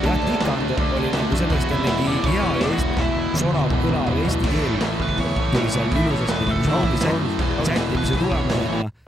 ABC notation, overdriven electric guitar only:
X:1
M:4/4
L:1/8
Q:1/4=163
K:Dlyd
V:1 name="Overdriven electric guitar" clef=bass
[D,A,D]2 [D,A,D] [D,A,D] [D,A,D]2 [D,A,D] [D,A,D] | [E,,B,,E,]2 [E,,B,,E,] [E,,B,,E,] [E,,B,,E,]2 [E,,B,,E,] [E,,B,,E,] | [E,,B,,E,]2 [E,,B,,E,] [E,,B,,E,] [E,,B,,E,]2 [E,,B,,E,] [E,,B,,E,] | [K:Alyd] [A,,E,A,] [A,,E,A,] [A,,E,A,] [A,,E,A,] [A,,E,A,] [A,,E,A,] [A,,E,A,] [A,,E,A,] |
[A,,E,A,] [A,,E,A,] [A,,E,A,] [A,,E,A,] [A,,E,A,] [A,,E,A,] [A,,E,A,] [A,,E,A,] | [E,,B,,E,] [E,,B,,E,] [E,,B,,E,] [E,,B,,E,] [E,,B,,E,] [E,,B,,E,] [E,,B,,E,] [E,,B,,E,] |]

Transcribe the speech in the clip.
jah, tikand oli nagu sellest jällegi hea ja eest-, sorav, kõlav eesti keel tuli seal ilusasti nagu sõnade kaunis, sät- kaunis, kaunis. sättimise tulemusena